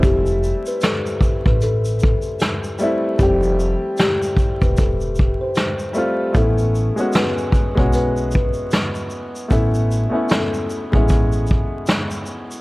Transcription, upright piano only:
0.00 0.92 G3 medium
0.00 6.37 G#3 soft
0.00 0.92 A3 medium
0.00 0.93 C4 medium
0.00 0.94 E4 loud
2.78 3.08 G3 medium
2.78 3.09 A3 medium
2.78 3.10 C4 medium
2.83 3.10 E4 medium
3.18 4.27 G3 medium
3.18 4.28 A3 medium
3.18 4.29 C4 medium
3.23 4.30 G4 medium
5.93 6.23 G3 medium
5.93 6.24 A3 medium
5.93 6.25 C4 medium
5.98 6.26 F4 medium
6.33 6.74 A3 medium
6.33 6.75 B3 medium
6.33 6.76 C#4 medium
6.37 6.76 E4 medium
6.96 7.48 G#3 medium
6.96 7.49 B3 medium
6.96 7.50 C#4 medium
7.01 7.50 F#4 medium
7.75 8.81 G#3 medium
7.75 8.82 B3 medium
7.75 8.82 C#4 medium
7.80 8.83 F#4 medium
9.48 9.90 A3 medium
9.48 9.91 B3 medium
9.48 9.91 C#4 medium
9.53 9.92 E4 medium
10.10 10.63 A3 medium
10.10 10.63 B3 medium
10.10 10.64 C#4 medium
10.14 10.65 E4 medium
10.92 11.97 G#3 medium
10.92 11.98 B3 medium
10.92 11.99 C#4 medium
10.97 11.99 E4 medium

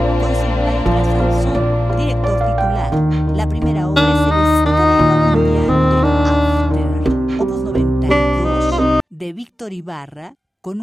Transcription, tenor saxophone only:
3.96 4.33 D4 medium
4.31 4.65 D#4 medium
4.66 5.36 D#4 medium
5.34 5.70 A#3 medium
5.69 6.05 C4 medium
6.04 6.81 D4 medium
8.11 8.46 D4 medium
8.44 8.71 D#4 medium
8.72 8.80 F4 medium
8.79 9.00 D#4 medium

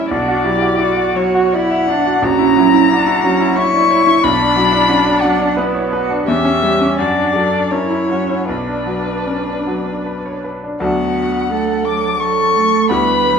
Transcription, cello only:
0.00 0.12 E4 medium
0.11 0.47 F#4 medium
0.45 0.81 G4 medium
0.80 1.56 F#4 medium
1.55 1.89 E4 medium
1.90 2.25 D4 medium
2.23 2.91 C#4 medium
2.91 3.59 F#4 medium
3.58 4.26 E4 medium
4.24 4.59 D4 medium
4.57 4.91 E4 loud
4.89 5.25 F#4 medium
5.23 5.58 D4 medium
5.57 5.93 E4 medium
5.92 6.25 F#4 medium
6.26 7.00 G4 medium
6.98 7.36 F#4 medium
7.34 7.73 A4 medium
7.72 8.09 A#4 medium
8.09 8.52 F#4 medium
8.50 10.46 D4 medium
10.81 11.52 B3 medium
11.50 11.87 A3 medium
11.86 12.20 F#3 medium
12.21 12.57 F#3 medium
12.56 12.92 A3 medium
12.90 13.26 G3 medium
13.25 13.38 F#3 medium

